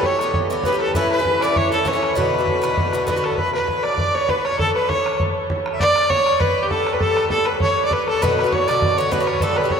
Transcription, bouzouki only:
0.00 0.21 E3 soft
0.00 0.20 B3 soft
0.00 0.20 G4 medium
0.21 0.49 G2 medium
0.21 0.49 E3 medium
0.21 0.51 B3 medium
0.21 0.51 G4 medium
0.50 0.64 G2 medium
0.50 0.65 E3 medium
0.50 0.65 B3 medium
0.50 0.66 G4 medium
0.65 0.73 G2 medium
0.65 0.73 E3 medium
0.65 0.73 B3 medium
0.65 0.71 G4 medium
0.73 0.94 E3 soft
0.73 0.95 B3 soft
0.73 0.95 G4 medium
0.95 1.18 A2 medium
0.95 1.18 E3 medium
0.95 1.19 C#4 medium
0.95 1.18 E4 medium
1.19 1.42 E3 soft
1.19 1.42 C#4 soft
1.19 1.42 E4 medium
1.42 1.71 A2 medium
1.42 1.71 E3 medium
1.42 1.71 C#4 medium
1.42 1.73 E4 medium
1.72 1.84 A2 medium
1.72 1.84 E3 medium
1.72 1.85 C#4 medium
1.72 1.86 E4 medium
1.85 1.94 A2 medium
1.85 1.94 E3 medium
1.85 1.94 C#4 medium
1.85 1.92 E4 medium
1.93 2.16 E3 soft
1.93 2.16 C#4 medium
1.93 2.16 E4 medium
2.15 2.39 B2 medium
2.15 2.39 D3 medium
2.15 2.38 B3 medium
2.15 2.37 F#4 medium
2.39 2.62 D3 soft
2.39 2.62 B3 soft
2.39 2.62 F#4 soft
2.62 2.92 B2 medium
2.62 2.93 D3 medium
2.62 2.93 B3 medium
2.62 2.95 F#4 medium
2.93 3.05 B2 medium
2.93 3.06 D3 medium
2.93 3.07 B3 medium
2.93 3.08 F#4 medium
3.07 3.15 B2 medium
3.07 3.16 D3 medium
3.07 3.16 B3 medium
3.07 3.15 F#4 medium
3.16 3.39 D3 soft
3.16 3.39 B3 medium
3.16 3.38 F#4 medium
8.22 8.45 B2 medium
8.22 8.45 D3 medium
8.22 8.44 B3 medium
8.22 8.43 F#4 medium
8.44 8.68 D3 soft
8.44 8.68 B3 soft
8.44 8.67 F#4 medium
8.68 8.97 B2 medium
8.68 8.97 D3 medium
8.68 8.99 B3 medium
8.68 8.99 F#4 medium
8.98 9.10 B2 medium
8.98 9.11 D3 medium
8.98 9.11 B3 medium
8.98 9.12 F#4 medium
9.12 9.20 B2 medium
9.12 9.20 D3 medium
9.12 9.20 B3 medium
9.12 9.19 F#4 medium
9.20 9.41 D3 soft
9.20 9.42 B3 medium
9.20 9.42 F#4 medium
9.42 9.65 G2 medium
9.42 9.64 D3 medium
9.42 9.64 B3 medium
9.42 9.63 G4 medium
9.64 9.80 D3 soft
9.64 9.80 B3 soft
9.64 9.80 G4 soft

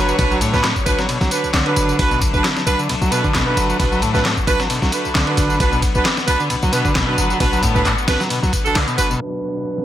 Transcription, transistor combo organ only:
0.08 0.17 F#3 medium
0.19 0.25 B2 medium
0.31 0.41 F#3 medium
0.41 0.62 A2 loud
0.64 0.74 A2 medium
0.99 1.07 F#3 medium
1.09 1.19 B2 medium
1.21 1.31 F#3 medium
1.54 1.98 D3 medium
2.11 2.21 B2 medium
2.79 2.88 D3 medium
2.89 2.95 B2 medium
3.01 3.11 F#3 medium
3.12 3.23 B2 loud
3.24 3.32 D3 loud
3.34 3.56 B2 medium
3.57 3.68 F#3 medium
3.69 3.78 F#3 medium
3.80 3.86 B2 medium
3.92 4.02 F#3 medium
4.02 4.24 A2 loud
4.25 4.35 A2 medium
4.60 4.68 F#3 medium
4.70 4.80 B2 medium
4.82 4.92 F#3 medium
5.14 5.59 D3 medium
5.72 5.82 B2 medium
6.40 6.49 D3 medium
6.50 6.56 B2 medium
6.63 6.72 F#3 medium
6.73 6.84 B2 loud
6.85 6.93 D3 loud
6.96 7.17 B2 medium
7.18 7.29 F#3 medium
7.30 7.39 F#3 medium
7.40 7.46 B2 medium
7.53 7.62 F#3 medium
7.63 7.84 A2 loud
7.85 7.95 A2 medium
8.20 8.29 F#3 medium
8.30 8.40 B2 medium
8.43 8.53 F#3 medium
8.75 8.87 D3 medium
8.88 8.97 B2 medium
9.10 9.20 B2 loud

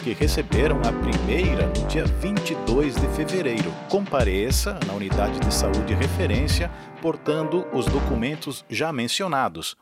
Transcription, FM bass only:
0.22 0.35 F1 loud
0.52 0.91 G1 loud
1.00 1.71 B1 medium
1.75 2.00 G1 loud
2.67 2.80 F1 loud
5.42 5.81 C2 loud
5.90 6.61 F2 medium
7.87 8.15 C2 loud

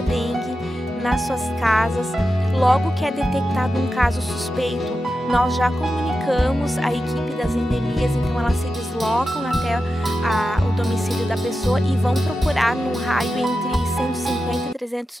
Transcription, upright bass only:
0.07 0.89 E2 medium
1.12 1.94 E2 medium
2.18 3.00 F#2 medium
3.23 3.84 F#2 medium
4.02 4.84 E2 medium
5.33 6.15 E2 medium
6.38 7.20 D#2 medium
7.44 7.64 D#2 medium
7.70 7.93 B1 medium
7.96 8.20 C#2 medium
8.23 8.46 D#2 medium
8.48 9.30 E2 medium
9.54 10.36 E2 medium
10.58 11.40 F#2 medium
11.63 12.25 F#2 medium
12.42 13.25 E2 medium
13.74 14.56 E2 medium

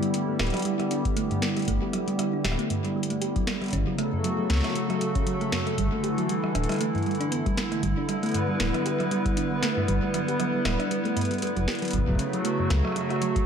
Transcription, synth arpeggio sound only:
0.03 0.13 G3 medium
0.14 0.23 G3 medium
0.28 0.38 A3 medium
0.40 0.45 G4 medium
0.54 0.61 F#3 medium
0.65 0.74 G3 medium
0.80 0.90 G3 medium
0.91 0.99 D4 medium
1.05 1.12 G3 medium
1.16 1.29 A3 loud
1.31 1.38 G2 medium
1.42 1.55 G3 medium
1.56 1.63 G3 medium
1.68 1.81 A3 medium
1.82 1.86 G4 medium
1.93 2.02 F#3 medium
2.08 2.14 G3 medium
2.19 2.32 G3 medium
2.33 2.40 D4 medium
2.45 2.53 G3 medium
2.59 2.69 A3 loud
2.70 2.79 G2 loud
2.85 2.95 G3 medium
2.96 3.04 G3 medium
3.10 3.20 A3 medium
3.22 3.27 G4 medium
3.36 3.43 F#3 medium
3.47 3.56 G3 medium
3.62 3.72 G3 medium
3.73 3.81 C#4 medium
3.87 3.94 F#3 medium
3.98 4.11 A3 loud
4.13 4.20 F#2 loud
4.24 4.37 F#3 medium
4.38 4.45 F#3 medium
4.50 4.63 A3 medium
4.64 4.68 F#4 medium
4.75 4.84 F#3 medium
4.90 4.96 F#3 medium
5.01 5.14 F#3 medium
5.15 5.22 C#4 medium
5.27 5.35 F#3 medium
5.41 5.51 A3 loud
5.52 5.61 F#2 loud
5.67 5.77 F#3 medium
5.78 5.87 G3 medium
5.93 6.03 A3 medium
6.04 6.09 G4 medium
6.18 6.25 F#3 medium
6.29 6.38 G3 medium
6.44 6.54 G3 medium
6.55 6.64 D4 medium
6.69 6.76 G3 medium
6.81 6.93 A3 loud
6.95 7.02 G2 loud
7.06 7.15 G3 medium
7.20 7.27 D4 loud
7.32 7.40 B3 medium
7.46 7.53 G3 medium
7.57 7.66 G3 medium
7.72 7.82 A3 medium
7.83 7.96 G3 medium
7.97 8.04 D4 medium
8.09 8.17 G3 medium
8.23 8.33 A3 loud
8.34 8.43 G2 loud
8.49 8.59 G3 medium
8.60 8.69 G3 medium
8.74 8.85 F#3 medium
8.86 8.91 G4 medium
9.00 9.07 F#3 medium
9.11 9.20 G3 medium
9.26 9.36 G3 medium
9.37 9.46 D4 medium
9.51 9.58 G3 medium
9.63 9.75 A3 loud
9.77 9.84 G2 loud
9.88 10.01 G3 medium
10.03 10.09 G3 medium
10.14 10.27 F#3 medium
10.28 10.32 G4 medium
10.40 10.48 F#3 medium
10.54 10.61 G3 medium
10.65 10.78 G3 medium
10.79 10.86 D4 medium
10.91 10.99 G3 medium
11.05 11.15 A3 loud
11.16 11.25 G2 loud
11.31 11.41 G3 medium
11.42 11.51 G3 medium
11.57 11.67 F#3 medium
11.68 11.73 G4 medium
11.82 11.89 F#3 medium
11.94 12.02 F#3 medium
12.08 12.18 F#3 medium
12.19 12.28 C#4 medium
12.34 12.40 F#3 medium
12.45 12.58 A3 loud
12.59 12.66 F#2 loud
12.70 12.83 F#3 medium
12.85 12.91 F#3 medium
12.96 13.09 F#3 medium
13.10 13.14 F#4 medium
13.22 13.30 F#3 medium
13.36 13.43 F#3 medium

